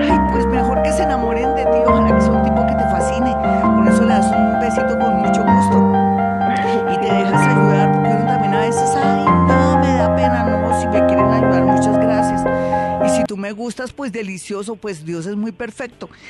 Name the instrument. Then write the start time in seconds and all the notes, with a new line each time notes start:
grand piano
Already playing: D2 D4 C5 D5 F5 C6
0.09 C2 A#5
0.33 A#3 A#4
0.56 G5
0.76 D#5
1.00 G5
1.22 A#4
1.43 G5
1.66 A#3 D#5
1.88 D2 C6
2.10 G3 C5
2.34 G5
2.56 F5
2.78 G5
3.00 C5
3.22 G5
3.44 G3 F5
3.64 A2 C6
3.87 G3 C5
4.10 G5
4.32 F5
4.54 G5
4.77 C5
5.00 G5
5.24 G3 F5
5.47 G2 A#5
5.71 G3 A#4
5.94 G5
6.18 F5
6.41 G5
6.64 A#4
6.87 G5
7.09 G3 F5
7.33 D3 G5 A#5 F6
7.39 A#6 D7
7.56 G3 A#4
7.79 G5
8.04 F5
8.27 G5
8.53 A#4
8.77 G5
9.02 G3 F5
9.27 F2 C6
9.49 C4 C5
9.74 G#5
9.99 D#5
10.23 G#5
10.47 C5
10.70 G#5
10.95 C4 D#5
11.18 C3 C6
11.43 C4 C5
11.68 G#5
11.93 D#5
12.18 G#5
12.46 C5
12.72 G#5
13.00 C4 D#5